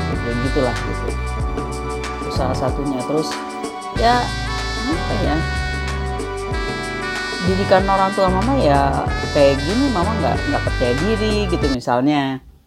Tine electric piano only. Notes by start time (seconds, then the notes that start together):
Already playing: G3 B3 D4 F#4
1.37 A3 C#4
1.41 D4 F#4
2.33 A3 C#4 D4
2.39 F#4
3.92 G3 B3
3.97 C#4 F#5
4.89 G3 B3
4.93 C#4 F#5
6.48 A3 B3
6.52 D4 F#4
7.44 A3 B3 D4
7.49 F#5
8.72 A3 B3 D4 F#4
9.03 G3 B3
9.07 D4 F#5
9.99 G3 B3
10.03 D4 F#5
11.59 A3 C#4 D4
11.65 F#4